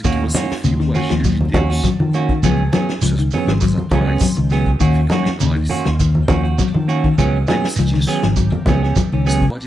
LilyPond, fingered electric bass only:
\new Staff \with { instrumentName = "Fingered electric bass" } { \clef bass \time 4/4 \key ees \minor \tempo 4 = 101 ees,8 r8 ees,8 r16 ees,8. ees,8 r16 ees8. | des,8 r8 des,8 r16 aes,,8 r16 des,8 r16 des,8. | ees,8 r8 ees,8 r16 ees,8. ees,8 r16 ees8. | des,8 r8 des,8 r16 aes,,8 r16 des,8 r16 des,8. | }